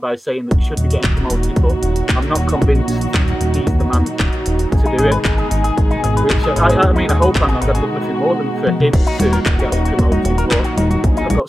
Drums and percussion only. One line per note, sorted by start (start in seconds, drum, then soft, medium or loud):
0.51 kick loud
0.51 closed hi-hat soft
0.64 closed hi-hat soft
0.77 closed hi-hat medium
0.90 closed hi-hat soft
1.04 kick loud
1.04 clap loud
1.04 closed hi-hat medium
1.17 closed hi-hat soft
1.30 closed hi-hat medium
1.43 closed hi-hat medium
1.56 kick loud
1.56 closed hi-hat medium
1.70 closed hi-hat soft
1.83 closed hi-hat medium
1.96 closed hi-hat medium
2.09 kick loud
2.09 clap loud
2.09 closed hi-hat medium
2.22 closed hi-hat soft
2.35 closed hi-hat medium
2.49 closed hi-hat soft
2.62 kick loud
2.62 closed hi-hat medium
2.75 closed hi-hat soft
2.88 closed hi-hat medium
3.01 closed hi-hat medium
3.14 kick loud
3.14 clap loud
3.14 closed hi-hat soft
3.28 closed hi-hat soft
3.41 closed hi-hat medium
3.54 closed hi-hat medium
3.67 kick loud
3.67 closed hi-hat medium
3.80 closed hi-hat soft
3.93 closed hi-hat medium
4.06 closed hi-hat medium
4.20 kick loud
4.20 clap loud
4.20 closed hi-hat medium
4.33 closed hi-hat soft
4.46 closed hi-hat medium
4.59 closed hi-hat soft
4.72 kick loud
4.72 closed hi-hat soft
4.86 closed hi-hat soft
4.99 closed hi-hat medium
5.12 closed hi-hat medium
5.25 kick loud
5.25 clap loud
5.25 closed hi-hat soft
5.38 closed hi-hat soft
5.51 closed hi-hat medium
5.64 closed hi-hat medium
5.78 kick loud
5.78 closed hi-hat medium
5.91 closed hi-hat soft
6.04 closed hi-hat medium
6.17 closed hi-hat medium
6.30 kick loud
6.30 clap loud
6.30 closed hi-hat soft
6.43 closed hi-hat soft
6.56 closed hi-hat medium
6.70 closed hi-hat soft
6.83 kick loud
6.83 closed hi-hat soft
6.96 closed hi-hat soft
7.09 closed hi-hat medium
7.22 closed hi-hat soft
7.35 kick loud
7.35 clap loud
7.35 closed hi-hat soft
7.49 closed hi-hat soft
7.62 closed hi-hat medium
7.75 closed hi-hat medium
8.67 high tom medium
8.80 mid tom medium
8.93 kick loud
8.93 closed hi-hat medium
8.93 crash medium
9.07 closed hi-hat soft
9.20 closed hi-hat medium
9.20 high conga medium
9.33 closed hi-hat soft
9.46 kick loud
9.46 clap loud
9.46 closed hi-hat medium
9.59 closed hi-hat soft
9.72 closed hi-hat medium
9.85 closed hi-hat soft
9.99 kick loud
9.99 closed hi-hat medium
10.12 closed hi-hat soft
10.12 high conga medium
10.25 closed hi-hat medium
10.38 closed hi-hat soft
10.51 kick loud
10.51 clap loud
10.51 closed hi-hat medium
10.64 closed hi-hat soft
10.78 closed hi-hat loud
10.78 high conga medium
10.91 closed hi-hat soft
11.04 kick loud
11.04 closed hi-hat medium
11.17 closed hi-hat soft
11.30 closed hi-hat medium
11.30 high conga medium